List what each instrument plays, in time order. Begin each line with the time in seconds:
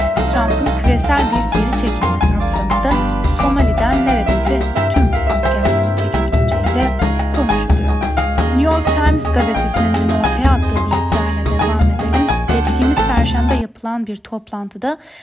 Already playing: nylon-string guitar G2 G3 A#3 E4, cavaquinho E5, grand piano E5
0.00 cavaquinho A#4 C5
0.16 analog synth bass C2, nylon-string guitar C3 F3 A3 D#4, cavaquinho D#4 A4 C5 F5, grand piano F5, pandeiro, tamborim, shaker, surdo
0.28 grand piano D#5
0.33 grand piano C#5, pandeiro, shaker
0.48 cavaquinho D#4 A4 C5 F5, grand piano D#5, pandeiro
0.65 analog synth bass C2, nylon-string guitar F3 A3 D#4, cavaquinho D#4 A4 C5 F5, pandeiro, tamborim, shaker
0.84 nylon-string guitar C3 F3 A3 D#4, grand piano G5, pandeiro, shaker, surdo
1.03 cavaquinho A4 C5 F5, pandeiro, tamborim, shaker
1.17 nylon-string guitar F3 A3 D#4, cavaquinho D#4 A4 C5 F5, grand piano A5, pandeiro, tamborim
1.32 analog synth bass A1, cavaquinho A4 C5 F5, grand piano A#5, pandeiro, shaker
1.52 analog synth bass A#1, nylon-string guitar A#2 F3 G#3 D4, cavaquinho G#4 A#4 D5 F5, grand piano G#5, pandeiro, shaker, surdo
1.72 nylon-string guitar F3 G#3 D4, pandeiro, tamborim, shaker
1.86 cavaquinho G#4 A#4 D5 F5, pandeiro, shaker
2.01 analog synth bass F2, cavaquinho G#4 A#4 D5 F5, grand piano C6, pandeiro, tamborim, shaker
2.21 analog synth bass G#1, nylon-string guitar F2 F3 G#3 D4, grand piano G#5, pandeiro, tamborim, shaker, surdo
2.40 cavaquinho A#4 D5 F5, pandeiro, shaker
2.53 grand piano A#5, pandeiro
2.70 cavaquinho A#4 D5 F5, grand piano C6, pandeiro, tamborim, shaker
2.89 analog synth bass G1, nylon-string guitar G2 F3 B3 D4, cavaquinho D4 G4 B4 F5, grand piano B5, pandeiro, tamborim, shaker, surdo
3.09 pandeiro, shaker
3.23 cavaquinho D4 G4 B4 F5, pandeiro, surdo
3.39 analog synth bass G1, nylon-string guitar F3 B3 D4, cavaquinho D4 G4 B4 F5, grand piano D6, pandeiro, tamborim, shaker
3.59 nylon-string guitar D3 F3 B3 D4, grand piano E5, pandeiro, shaker, surdo
3.77 cavaquinho G4 B4 F5, pandeiro, tamborim, shaker
3.90 nylon-string guitar F3 B3 D4, cavaquinho D4 G4 B4 F5, grand piano F5, pandeiro, tamborim
4.07 analog synth bass B1, cavaquinho G4 B4 F5, grand piano G5, pandeiro, shaker
4.26 analog synth bass C2, nylon-string guitar C3 A#3 E4 G4, cavaquinho E4 A#4 C5 E5, grand piano E5, pandeiro, shaker, surdo
4.45 nylon-string guitar A#3 G4, grand piano F5, pandeiro, tamborim, shaker
4.60 cavaquinho E4 A#4 C5 E5, pandeiro
4.75 analog synth bass G2, cavaquinho E4 A#4 C5 E5, grand piano E5, pandeiro, tamborim, shaker
4.94 analog synth bass C2, nylon-string guitar G2 A#3 E4 G4, grand piano G5, pandeiro, tamborim, shaker, surdo
5.13 cavaquinho A#4 C5 E5, grand piano F5, pandeiro, shaker
5.27 grand piano E5, pandeiro, shaker
5.43 cavaquinho A#4 C5 E5, grand piano C5, pandeiro, tamborim, shaker
5.63 analog synth bass G2, nylon-string guitar C3 A#3 E4 G4, cavaquinho E4 A#4 C5 E5, grand piano E5, pandeiro, tamborim, shaker, surdo
5.83 pandeiro, shaker
5.98 cavaquinho E4 A#4 C5 E5, pandeiro, shaker
6.13 analog synth bass C2, nylon-string guitar A#3 E4 G4, cavaquinho E4 A#4 C5 E5, pandeiro, tamborim, shaker
6.32 nylon-string guitar G2 A#3 E4 G4, analog synth bass A#2, grand piano E5, pandeiro, shaker, surdo
6.51 analog synth bass G2, cavaquinho A#4 C5 E5, pandeiro, tamborim, shaker
6.64 analog synth bass E2, nylon-string guitar A#3 E4 G4, cavaquinho E4 A#4 C5 E5, grand piano F5, pandeiro, tamborim
6.80 analog synth bass C2, cavaquinho A#4 C5 E5, grand piano G5, pandeiro, shaker
6.99 analog synth bass C#2, nylon-string guitar C#3 G#3 D#4 G#4, cavaquinho D#4 G#4 C#5, grand piano F5, pandeiro, shaker, surdo
7.03 cavaquinho D#5
7.19 pandeiro, tamborim, shaker
7.34 cavaquinho D#4 G#4 C#5 D#5, pandeiro, shaker
7.49 analog synth bass G#1, nylon-string guitar G#3 D#4 G#4, cavaquinho D#4 G#4 C#5 D#5, grand piano G#5, pandeiro, tamborim, shaker
7.70 analog synth bass C#2, nylon-string guitar G#2, pandeiro, tamborim, shaker, surdo
7.88 cavaquinho G#4 C#5 D#5, pandeiro, shaker
8.01 nylon-string guitar G#3 D#4 G#4, grand piano G5, pandeiro
8.17 cavaquinho G#4 C#5 D#5, grand piano F5, pandeiro, tamborim, shaker
8.38 analog synth bass D#2, nylon-string guitar D#3 A#3 C#4 G#4, cavaquinho D#4 G#4 C#5 D#5, pandeiro, tamborim, shaker, surdo
8.56 pandeiro, shaker
8.71 cavaquinho D#4 G#4 C#5 D#5, pandeiro, shaker
8.85 analog synth bass D#2, nylon-string guitar A#3 C#4 G#4, cavaquinho D#4 G#4 C#5 D#5, grand piano D#5, pandeiro, tamborim, shaker
9.06 nylon-string guitar A#2, grand piano D#5, pandeiro, shaker, surdo
9.25 cavaquinho G#4 C#5 D#5, pandeiro, tamborim, shaker
9.39 nylon-string guitar A#3 C#4 G#4, cavaquinho D#4 G#4 C#5 D#5, grand piano F5, pandeiro, tamborim, shaker
9.54 analog synth bass A#1, cavaquinho G#4 C#5 D#5, grand piano G5, pandeiro, shaker
9.74 analog synth bass F2, nylon-string guitar F3 C4 D#4 G#4, cavaquinho F4 G#4 C5 D#5, grand piano F5, pandeiro, shaker, surdo
9.94 nylon-string guitar C4 D#4 G#4, pandeiro, tamborim, shaker
10.08 cavaquinho F4 G#4 C5 D#5, pandeiro
10.24 analog synth bass C2, cavaquinho F4 G#4 C5 D#5, grand piano G#5, pandeiro, tamborim, shaker
10.44 analog synth bass F2, nylon-string guitar C3 C4 D#4 G#4, pandeiro, tamborim, shaker, surdo
10.62 cavaquinho G#4 C5 D#5, pandeiro, shaker
10.76 grand piano C6, pandeiro
10.91 cavaquinho G#4 C5 D#5, grand piano A#5, pandeiro, tamborim, shaker
11.12 analog synth bass D#2, nylon-string guitar D#3 A#3 C#4 G#4, cavaquinho D#4 G#4 C#5 D#5, pandeiro, tamborim, shaker, surdo
11.31 pandeiro, shaker
11.46 cavaquinho D#4 G#4 C#5 D#5, pandeiro, surdo
11.59 analog synth bass D#2, nylon-string guitar A#3 C#4 G#4, cavaquinho D#4 G#4 C#5 D#5, grand piano G#5, pandeiro, tamborim, shaker
11.79 nylon-string guitar A#2, grand piano F5, pandeiro, shaker, surdo
11.99 nylon-string guitar A#3 C#4 G#4, cavaquinho G#4 C#5 D#5, pandeiro, tamborim, shaker
12.13 nylon-string guitar A#3 C#4 G#4, cavaquinho D#4 G#4 C#5 D#5, grand piano G5, pandeiro, tamborim, shaker
12.28 analog synth bass A#1, cavaquinho G#4 C#5 D#5, grand piano G#5, pandeiro, shaker
12.48 analog synth bass D2, nylon-string guitar D3 A3 C4 F#4, cavaquinho D4 A4 C5 F#5, grand piano F#5, pandeiro, shaker, surdo
12.67 nylon-string guitar A3 C4 F#4, pandeiro, tamborim, shaker
12.82 cavaquinho D4 A4 C5 F#5, pandeiro, shaker
12.97 analog synth bass A1, cavaquinho D4 A4 C5 F#5, grand piano A5, pandeiro, tamborim, shaker
13.17 analog synth bass D2, nylon-string guitar A2 A3 C4 F#4, pandeiro, tamborim, shaker, surdo
13.36 cavaquinho A4 C5 F#5, pandeiro, shaker
13.49 grand piano G#5, pandeiro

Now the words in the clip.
Trump'ın küresel bir geri çekilme kapsamında Somali'den neredeyse tüm askerlerini çekebileceği de konuşuluyor. New York Times gazetesinin dün ortaya attığı bir iddiayla devam edelim. Geçtiğimiz perşembe yapılan bir toplantıda